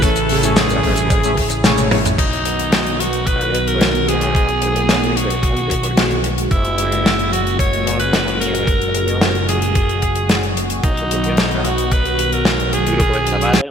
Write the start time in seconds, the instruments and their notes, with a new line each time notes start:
Already playing: analog synth bass A1, analog synth pad C#3 E3 A3 E4
0.02 analog polysynth A3 C#4 E4 G#4 C#5, alto saxophone A4, kick, closed hi-hat, shaker
0.16 closed hi-hat, shaker
0.29 open hi-hat
0.43 analog polysynth A3 C#4 E4 G#4 C#5, closed hi-hat, shaker
0.56 alto saxophone G#4, snare, closed hi-hat, shaker
0.69 closed hi-hat, shaker
0.83 analog polysynth A3 C#4 E4 G#4 C#5, kick, open hi-hat
0.96 closed hi-hat, shaker
1.10 kick, closed hi-hat, shaker
1.23 analog polysynth A3 C#4 E4 G#4 E5, closed hi-hat, shaker
1.37 kick, open hi-hat
1.50 closed hi-hat, shaker
1.64 analog polysynth A3 C#4 E4 G#4 C#5, snare, closed hi-hat, high tom, shaker
1.78 closed hi-hat, high tom, shaker
1.91 analog polysynth A3 C#4 E4 G#4 C#5, open hi-hat, mid tom
2.05 closed hi-hat, mid tom, shaker
2.18 analog synth bass B1, analog synth pad D#3 F#3 B3 F#4, alto saxophone D#4, kick, closed hi-hat, crash
2.33 closed hi-hat
2.45 closed hi-hat
2.59 closed hi-hat
2.72 snare, closed hi-hat
2.86 closed hi-hat
3.00 alto saxophone F#4, closed hi-hat
3.13 closed hi-hat
3.27 alto saxophone B4, kick, closed hi-hat
3.41 closed hi-hat
3.55 closed hi-hat
3.68 alto saxophone A#4, closed hi-hat
3.81 snare, closed hi-hat
3.95 closed hi-hat
4.08 alto saxophone G#4, closed hi-hat
4.21 closed hi-hat
4.35 kick, closed hi-hat
4.49 closed hi-hat
4.62 closed hi-hat
4.76 closed hi-hat
4.89 snare, closed hi-hat
5.04 closed hi-hat
5.17 alto saxophone F#4, closed hi-hat
5.30 closed hi-hat
5.43 kick, closed hi-hat
5.57 closed hi-hat
5.70 kick, closed hi-hat
5.83 closed hi-hat
5.97 snare, closed hi-hat
6.11 closed hi-hat
6.24 closed hi-hat
6.38 closed hi-hat
6.51 analog synth bass F#1, analog synth pad A#2 C#3 G#3, alto saxophone E4, kick, closed hi-hat
6.65 closed hi-hat
6.78 closed hi-hat
6.92 closed hi-hat
7.06 snare, closed hi-hat
7.19 closed hi-hat
7.32 alto saxophone F#4, closed hi-hat
7.47 closed hi-hat
7.59 alto saxophone C#5, kick, closed hi-hat
7.73 closed hi-hat
7.87 closed hi-hat
8.00 alto saxophone B4, closed hi-hat
8.13 snare, closed hi-hat
8.28 closed hi-hat
8.40 alto saxophone A#4, closed hi-hat
8.55 closed hi-hat
8.67 kick, closed hi-hat
8.81 closed hi-hat
8.95 closed hi-hat
9.08 closed hi-hat
9.21 snare, closed hi-hat
9.35 closed hi-hat
9.49 alto saxophone G#4, closed hi-hat
9.62 closed hi-hat
9.75 kick, closed hi-hat
9.89 closed hi-hat
10.02 kick, closed hi-hat
10.15 closed hi-hat
10.29 snare, closed hi-hat
10.43 closed hi-hat
10.57 closed hi-hat
10.70 closed hi-hat
10.83 analog synth bass B1, analog synth pad D#3 F#3 B3, alto saxophone D#4, kick, closed hi-hat
10.97 closed hi-hat
11.11 closed hi-hat
11.24 closed hi-hat
11.37 snare, closed hi-hat
11.51 closed hi-hat
11.65 alto saxophone F#4, closed hi-hat
11.78 closed hi-hat
11.91 alto saxophone B4, kick, closed hi-hat
12.05 closed hi-hat
12.19 closed hi-hat
12.32 alto saxophone A#4, closed hi-hat
12.45 snare, closed hi-hat
12.60 closed hi-hat
12.73 alto saxophone G#4, closed hi-hat
12.87 closed hi-hat
13.00 analog synth pad C#4, kick, closed hi-hat
13.13 closed hi-hat
13.27 closed hi-hat
13.41 closed hi-hat
13.53 snare, closed hi-hat